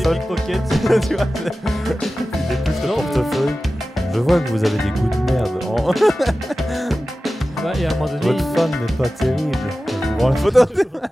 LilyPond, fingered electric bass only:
\new Staff \with { instrumentName = "Fingered electric bass" } { \clef bass \time 4/4 \key d \mixolydian \tempo 4 = 92 c,16 r8 c,16 r16 c16 r16 c,16 r8 d,8 r8 e,16 cis,16 | d,16 r8 d16 r8 d,16 r16 fis,16 r16 d16 r8 d,16 c,16 cis,16 | d,16 r8 d16 r8 d,16 r16 d,16 r16 d16 r8 d16 r16 cis,16 | d,16 r8 d16 r8 d,16 r16 fis,16 r16 d16 r8 d,16 c,16 cis,16 | }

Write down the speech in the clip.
est sol. pickpocket. tu vois, c'est- Et puis il épluche le Non, mais- portefeuille. Je vois que vous avez des goûts de merde. En- Tu vois, et à un moment donné, Votre femme n'est pas terrible. Je vous rends la photo.